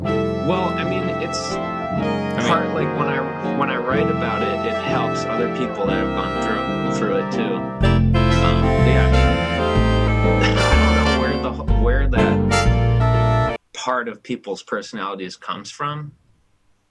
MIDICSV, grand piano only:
0, 0, Header, 1, 2, 480
1, 0, Start_track
1, 0, Key_signature, -1, "major"
1, 0, Tempo, 485437
1, 41, Time_signature, 4, 2, 24, 8
1, 13410, End_track
2, 0, Start_track
2, 0, Title_t, "Grand piano"
2, 0, Program_c, 0, 0
2, 0, Note_on_c, 0, 41, 46
2, 19, Note_on_c, 0, 48, 38
2, 44, Note_on_c, 0, 55, 43
2, 74, Note_on_c, 0, 64, 39
2, 97, Note_on_c, 0, 69, 47
2, 800, Note_off_c, 0, 48, 0
2, 815, Note_on_c, 0, 48, 36
2, 826, Note_on_c, 0, 53, 32
2, 836, Note_on_c, 0, 62, 32
2, 847, Note_on_c, 0, 67, 41
2, 1316, Note_on_c, 0, 72, 38
2, 1467, Note_on_c, 0, 74, 34
2, 1569, Note_off_c, 0, 72, 0
2, 1628, Note_on_c, 0, 76, 39
2, 1778, Note_off_c, 0, 74, 0
2, 1783, Note_on_c, 0, 77, 43
2, 1880, Note_on_c, 0, 42, 40
2, 1884, Note_off_c, 0, 76, 0
2, 1906, Note_on_c, 0, 49, 44
2, 1936, Note_off_c, 0, 41, 0
2, 1936, Note_on_c, 0, 56, 39
2, 1948, Note_off_c, 0, 48, 0
2, 1953, Note_off_c, 0, 53, 0
2, 1958, Note_off_c, 0, 62, 0
2, 1963, Note_off_c, 0, 55, 0
2, 1964, Note_off_c, 0, 67, 0
2, 1966, Note_on_c, 0, 63, 43
2, 1978, Note_off_c, 0, 64, 0
2, 1989, Note_off_c, 0, 69, 0
2, 1991, Note_on_c, 0, 70, 49
2, 2042, Note_off_c, 0, 77, 0
2, 2738, Note_on_c, 0, 51, 36
2, 2752, Note_on_c, 0, 58, 34
2, 2759, Note_on_c, 0, 66, 33
2, 2772, Note_on_c, 0, 72, 39
2, 3841, Note_off_c, 0, 42, 0
2, 3849, Note_on_c, 0, 41, 39
2, 3854, Note_off_c, 0, 49, 0
2, 3866, Note_on_c, 0, 48, 38
2, 3868, Note_off_c, 0, 56, 0
2, 3869, Note_off_c, 0, 51, 0
2, 3877, Note_off_c, 0, 58, 0
2, 3878, Note_on_c, 0, 55, 38
2, 3880, Note_off_c, 0, 66, 0
2, 3883, Note_off_c, 0, 63, 0
2, 3887, Note_off_c, 0, 72, 0
2, 3888, Note_on_c, 0, 64, 38
2, 3896, Note_off_c, 0, 70, 0
2, 3901, Note_on_c, 0, 69, 48
2, 4796, Note_off_c, 0, 48, 0
2, 4811, Note_on_c, 0, 48, 37
2, 4817, Note_on_c, 0, 53, 35
2, 4833, Note_on_c, 0, 62, 32
2, 4841, Note_on_c, 0, 67, 40
2, 5079, Note_on_c, 0, 76, 40
2, 5309, Note_on_c, 0, 74, 38
2, 5415, Note_off_c, 0, 76, 0
2, 5561, Note_on_c, 0, 72, 44
2, 5690, Note_off_c, 0, 74, 0
2, 5768, Note_off_c, 0, 48, 0
2, 5775, Note_on_c, 0, 36, 43
2, 5783, Note_on_c, 0, 48, 37
2, 5785, Note_off_c, 0, 41, 0
2, 5789, Note_off_c, 0, 53, 0
2, 5793, Note_off_c, 0, 62, 0
2, 5800, Note_off_c, 0, 55, 0
2, 5800, Note_on_c, 0, 52, 43
2, 5801, Note_off_c, 0, 67, 0
2, 5805, Note_off_c, 0, 64, 0
2, 5808, Note_on_c, 0, 62, 44
2, 5811, Note_off_c, 0, 69, 0
2, 5823, Note_on_c, 0, 70, 48
2, 5896, Note_off_c, 0, 72, 0
2, 6598, Note_on_c, 0, 50, 37
2, 6605, Note_on_c, 0, 55, 33
2, 6615, Note_on_c, 0, 64, 33
2, 6626, Note_on_c, 0, 72, 39
2, 7002, Note_off_c, 0, 72, 0
2, 7017, Note_on_c, 0, 72, 36
2, 7251, Note_on_c, 0, 74, 34
2, 7344, Note_off_c, 0, 72, 0
2, 7487, Note_on_c, 0, 76, 44
2, 7622, Note_off_c, 0, 74, 0
2, 7708, Note_off_c, 0, 36, 0
2, 7712, Note_off_c, 0, 48, 0
2, 7715, Note_off_c, 0, 50, 0
2, 7719, Note_off_c, 0, 55, 0
2, 7720, Note_off_c, 0, 52, 0
2, 7724, Note_off_c, 0, 62, 0
2, 7724, Note_off_c, 0, 64, 0
2, 7732, Note_off_c, 0, 70, 0
2, 7819, Note_off_c, 0, 76, 0
2, 8524, Note_on_c, 0, 53, 53
2, 8526, Note_on_c, 0, 57, 55
2, 8530, Note_on_c, 0, 60, 56
2, 8535, Note_on_c, 0, 64, 52
2, 8536, Note_on_c, 0, 67, 59
2, 8663, Note_off_c, 0, 53, 0
2, 8664, Note_off_c, 0, 57, 0
2, 8666, Note_off_c, 0, 60, 0
2, 8669, Note_off_c, 0, 64, 0
2, 8669, Note_off_c, 0, 67, 0
2, 10120, Note_on_c, 0, 55, 55
2, 10123, Note_on_c, 0, 59, 50
2, 10124, Note_on_c, 0, 60, 53
2, 10127, Note_on_c, 0, 63, 49
2, 10129, Note_on_c, 0, 69, 60
2, 10415, Note_off_c, 0, 55, 0
2, 10416, Note_off_c, 0, 59, 0
2, 10417, Note_off_c, 0, 60, 0
2, 10418, Note_off_c, 0, 63, 0
2, 10419, Note_off_c, 0, 69, 0
2, 12022, Note_on_c, 0, 58, 57
2, 12023, Note_on_c, 0, 55, 67
2, 12030, Note_on_c, 0, 62, 55
2, 12034, Note_on_c, 0, 65, 55
2, 12037, Note_on_c, 0, 69, 64
2, 12325, Note_off_c, 0, 58, 0
2, 12326, Note_off_c, 0, 55, 0
2, 12329, Note_off_c, 0, 62, 0
2, 12331, Note_off_c, 0, 65, 0
2, 12333, Note_off_c, 0, 69, 0
2, 13410, End_track
0, 0, End_of_file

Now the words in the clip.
well i mean it's I mean, part like when i when i write about it it helps other people that have gone through through it too um yeah i mean i don't know where the where that part of people's personalities comes from